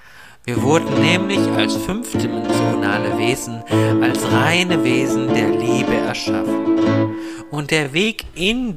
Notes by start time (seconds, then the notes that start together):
0.55 A2 E3 A3 C#4 E4, muted nylon-string guitar stroke
0.75 A3 C#4 E4
0.86 E3 A3 C#4 E4
0.91 E3 A3 C#4 E4
0.95 A2 E3 A3 C#4 E4
1.15 A3 C#4 E4
1.34 A2 E3 A3 C#4 E4, muted nylon-string guitar stroke
1.55 A3 C#4 E4
1.75 muted nylon-string guitar stroke
2.13 A#2 F3 A#3 D4 F4, muted nylon-string guitar stroke
2.33 A#3 D4 F4
2.44 F3 A#3 D4 F4
2.48 F3 A#3 D4 F4
2.53 A#2 F3 A#3 D4 F4
2.72 A#3 D4 F4
2.92 A#2 F3 A#3 D4 F4, muted nylon-string guitar stroke
3.12 A#3 D4 F4
3.32 muted nylon-string guitar stroke
3.71 A2 E3 A3 C#4 E4
3.90 A3 C#4 E4
4.10 A3 C#4 E4
4.16 E3 A3 C#4 E4
4.21 E3 A3 C#4 E4
4.25 E3 A3 C#4 E4
4.30 A2 E3 A3 C#4 E4
4.49 muted nylon-string guitar stroke
4.69 A3 C#4 E4
4.89 E3 A3 C#4 E4
5.09 A3 C#4 E4
5.28 D3 A3 D4 F4
5.47 A3 D4 F4
5.67 A3 D4 F4
5.78 D3 A3 D4 F4
5.82 D3 A3 D4 F4
5.87 D3 A3 D4 F4
6.07 muted nylon-string guitar stroke
6.26 A3 C#4 E4
6.46 E3 A3 C#4 E4
6.66 A3 C#4 E4
6.77 E3 A3 C#4 E4
6.81 E3 A3 C#4 E4
6.85 A2 E3 A3 C#4 E4